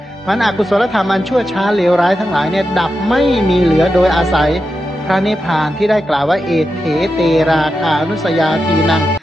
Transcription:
<<
  \new Staff \with { instrumentName = "Violin section" } { \time 6/8 \key g \major \tempo 4. = 78 g''4. g''4. | a''2. | g''4. fis''4. | g''4. a''4 r8 |
d''4. e''4. | d''4. d''4. | }
  \new Staff \with { instrumentName = "Violin section" } { \time 6/8 \key g \major r8 g'8 fis'8 e'8 d'8 e'8 | fis'8 e'8 fis'8 a'4. | b'8 a'8 g'8 fis'4 e'8 | d'2~ d'8 r8 |
r8 g'8 fis'8 e'8 d'8 e'8 | fis'8 e'8 fis'8 a'4. | }
  \new Staff \with { instrumentName = "Viola section" } { \time 6/8 \key g \major << { b'4. g'4. | fis'2. | g'4. a'4. | g'4. b8 a8 g8 |
g'4. g'4.~ | g'4. fis'4. | } \\ { d'4. b4. | d'4. d'4.~ | d'2. | b4. r4. |
b4. d'4.~ | d'4. d'4. | } >> }
  \new Staff \with { instrumentName = "Cello section" } { \clef bass \time 6/8 \key g \major r8 g8 fis8 e8 d8 e8 | fis8 e8 fis8 a4. | b8 a8 g8 fis4 e8 | d2~ d8 r8 |
r8 g8 fis8 e8 d8 e8 | fis8 e8 fis8 a4. | }
  \new Staff \with { instrumentName = "Double bass section" } { \clef bass \time 6/8 \key g \major g,,4. b,,4. | a,,4. d,4. | b,,4. c,4. | d,4. d,4. |
g,,4. b,,4. | a,,4. fis,,4. | }
>>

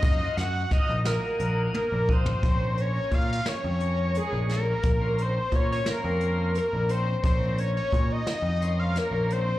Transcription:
<<
  \new Staff \with { instrumentName = "Analog synth lead" } { \time 7/8 \key bes \minor \tempo 4 = 87 ees''8 ges''8 ees''8 bes'4 bes'8 c''8~ | c''8 des''8 f''16 f''16 des''4 aes'8 bes'8~ | bes'8 c''8 des''16 des''16 bes'4 bes'8 c''8 | c''8 des''16 des''8 ees''4 f''16 bes'8 c''8 | }
  \new Staff \with { instrumentName = "Tonewheel organ" } { \time 7/8 \key bes \minor <f' ges' c''>8 r8 <f' ges' ees''>16 r16 <f' ges' ees''>4 r8 <f' ges' ees''>8 | <des' bes'>4. r8 <des' bes' des''>4~ <des' bes' des''>16 r16 | r16 <des' bes' c''>8 r16 <des' bes' c''>16 r16 <des' bes' c''>4 r8 <des' bes' c''>16 r16 | <des' bes'>4. r8 <des' bes' c''>4~ <des' bes' c''>16 r16 | }
  \new Staff \with { instrumentName = "Picked electric bass" } { \clef bass \time 7/8 \key bes \minor ges,8 ges,8 r16 bes,,8 r16 bes,,8 r16 bes,,8. | bes,,4 bes,8 r16 f,4 bes,,8. | bes,,4 bes,8 r16 f,4 bes,,8. | bes,,4 bes,8 r16 f,4 bes,,8. | }
  \new DrumStaff \with { instrumentName = "Drums" } \drummode { \time 7/8 <hh bd>8 <hh sn>8 <hh bd sn>8 <hh sn>8 hh8 tommh8 bd16 tomfh16 | <hh bd>8 hh8 <hh bd>8 <hh sn>8 hh8 hh8 <hh sn>8 | <hh bd>8 hh8 <hh bd>8 <hh sn>8 hh8 hh8 hh8 | <hh bd>8 hh8 <hh bd>8 <hh sn>8 hh8 <hh sn>8 hh8 | }
>>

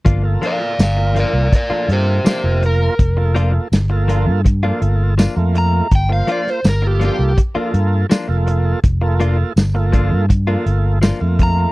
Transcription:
<<
  \new Staff \with { instrumentName = "Overdriven electric guitar" } { \time 4/4 \key g \minor \tempo 4 = 82 r8 <d'' f''>8 <d'' f''>8 <bes' d''>8 <bes' d''>8 <g' c''>8 <g' c''>8 bes'8~ | bes'8 r2. bes''8 | g''16 f''16 d''16 c''16 bes'16 g'16 g'8 r2 | r2. r8 bes''8 | }
  \new Staff \with { instrumentName = "Tonewheel organ" } { \time 4/4 \key g \minor r16 <bes f' a'>8. r16 <bes f' bes'>8. r16 <bes f' a'>8. r16 <bes f' bes'>8. | r16 <bes f' a'>8. r16 <bes f' a'>8. r16 <bes f' a'>8. r16 <a bes f'>8. | r16 <bes f' c''>8. r16 <bes f' a'>8. r16 <bes f' a'>8. r16 <bes f' a'>8. | r16 <bes f' a'>8. r16 <bes f' a'>8. r16 <bes f' a'>8. r16 <a bes f'>8. | }
  \new Staff \with { instrumentName = "Clean electric guitar" } { \time 4/4 \key g \minor <f bes d' f'>16 r16 <f bes d' f'>16 r8. <f bes d' f'>16 r8 <f bes d' f'>16 r8 <f bes d' f'>16 r8. | r8 <f bes d' f'>16 r8. <f bes d' f'>16 r8 <f bes d' f'>16 r8 <f bes d' f'>16 r8. | r8 <f bes d' f'>16 r8. <f bes d' f'>16 r8 <f bes d' f'>16 r8 <f bes d' f'>16 r8. | r8 <f bes d' f'>16 r8. <f bes d' f'>16 r8 <f bes d' f'>16 r8 <f bes d' f'>16 r8. | }
  \new Staff \with { instrumentName = "Fingered electric bass" } { \clef bass \time 4/4 \key g \minor g,,8 r8 g,,8. c,16 r8 g,8 r16 f,,8. | f,,4 g,,8. g,8. g,,8. f,8. | g,,8 r8 g,,8. c,16 r8 g,8 r16 f,,8. | f,,4 g,,8. g,8. g,,8. f,8. | }
  \new DrumStaff \with { instrumentName = "Drums" } \drummode { \time 4/4 <hh bd>8 hh8 <hh sn tamb>8 hh8 <hh bd>8 hh8 <hh sn tamb>8 hh8 | <hh bd>8 hh8 <hh sn tamb>8 hh8 <hh bd>8 hh8 <hh sn tamb>8 hh8 | <hh bd>8 hh16 sn16 <hh sn tamb>8 hh8 <hh bd>8 hh8 <hh sn tamb>8 hh8 | <hh bd>8 hh8 <hh sn tamb>8 <hh bd>8 <hh bd>8 hh8 <hh sn tamb>8 <hh bd>8 | }
>>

